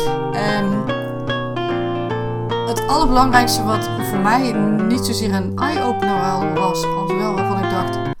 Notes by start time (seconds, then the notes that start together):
Already playing: D#3 A#4
0.06 C3 G4
0.33 G4
0.46 D3 C5
0.72 C3
0.87 B2 D#3 C#4 C#5
1.27 B2 C#5
1.56 F4
1.68 A#2 F3 C4 D4
1.95 D4
2.10 A#2 A4
2.50 A#2 A#4
2.77 A4
2.90 C3
3.17 A#2
3.31 A2 D#3 C4 D#4 G4
3.72 A#2 F4
3.98 C3 F#4
4.13 D3 F#3 C4 D4
4.40 D4
4.54 D#3
4.79 F#3
4.94 G2
5.62 F4
5.76 G4
6.02 G4
6.16 D3
6.42 D#3
6.56 E3 B4
6.83 B4
7.10 F#4
7.37 A2 G4
7.63 F4
7.79 C3
8.05 C#3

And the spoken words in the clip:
Um, het allerbelangrijkste wat voor mij niet zozeer een eye-opener was, als wel waarvan ik dacht: